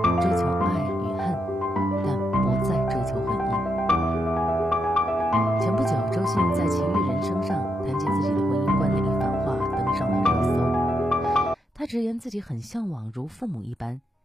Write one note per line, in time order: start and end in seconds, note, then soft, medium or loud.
0.04 0.58 F2 medium
0.04 0.26 D6 medium
0.18 0.40 F5 medium
0.31 0.54 A4 soft
0.47 0.61 F5 soft
0.60 1.72 G2 soft
0.60 0.84 C6 soft
0.75 0.98 E5 soft
0.89 1.13 G4 soft
1.05 1.28 E5 soft
1.19 1.42 G5 soft
1.33 1.56 E5 soft
1.48 1.70 G4 soft
1.61 1.75 C6 soft
1.76 2.30 G2 soft
1.76 1.98 B5 medium
1.91 2.13 D5 soft
1.97 2.25 D4 soft
2.04 2.26 G4 soft
2.19 2.32 D5 soft
2.33 3.84 C2 soft
2.33 2.54 C6 medium
2.47 2.68 E5 soft
2.61 2.81 G4 soft
2.74 2.94 E5 soft
2.88 3.07 G5 soft
3.00 3.20 E5 soft
3.15 3.33 G4 soft
3.27 3.46 C6 soft
3.40 3.58 G5 soft
3.53 3.71 C6 soft
3.66 3.84 E5 soft
3.78 3.89 G5 soft
3.89 5.30 E2 medium
3.89 4.08 D6 medium
4.02 4.21 E5 soft
4.14 4.32 G#4 soft
4.26 4.44 E5 soft
4.37 4.55 G#5 medium
4.48 4.67 E5 soft
4.59 4.79 G#4 soft
4.72 4.91 D6 soft
4.84 5.03 G#5 medium
4.96 5.16 D6 medium
5.08 5.28 E5 medium
5.20 5.33 G#5 soft
5.33 6.32 A2 soft
5.33 5.53 C6 medium
5.47 5.67 E5 soft
5.60 5.80 G4 soft
5.73 5.93 E5 soft
5.85 6.05 G5 soft
5.98 6.18 E5 soft
6.10 6.31 G4 soft
6.24 6.36 C6 soft
6.36 6.90 F2 medium
6.36 6.58 C6 medium
6.49 6.71 D5 soft
6.56 6.84 D4 soft
6.66 6.87 A4 soft
6.80 6.92 D5 soft
6.94 8.05 G2 soft
6.94 7.16 C6 medium
7.09 7.30 E5 soft
7.22 7.44 G4 soft
7.35 7.58 E5 soft
7.50 7.72 G5 soft
7.65 7.87 E5 soft
7.79 8.02 G4 soft
7.93 8.08 C6 soft
8.07 8.65 G2 soft
8.07 8.31 B5 medium
8.23 8.47 D5 soft
8.28 8.59 D4 soft
8.36 8.60 G4 soft
8.52 8.66 D5 soft
8.67 10.20 C2 soft
8.67 8.88 C6 medium
8.80 9.12 G2 soft
8.80 9.01 E5 soft
8.93 9.14 G4 soft
9.07 9.28 E5 soft
9.21 9.41 G5 soft
9.33 9.54 E5 soft
9.46 9.67 G4 soft
9.60 9.80 C6 soft
9.73 9.93 G5 soft
9.87 10.06 C6 medium
10.01 10.20 E5 soft
10.08 10.24 G2 soft
10.13 10.24 G5 soft
10.25 11.55 E2 soft
10.25 10.45 D6 medium
10.37 10.67 B2 soft
10.37 10.58 E5 soft
10.48 10.69 G#4 soft
10.61 10.82 E5 soft
10.74 10.94 G#5 medium
10.88 11.07 E5 soft
10.99 11.18 G#4 soft
11.11 11.30 D6 medium
11.24 11.43 G#5 medium
11.36 11.55 D6 medium
11.46 11.55 E5 medium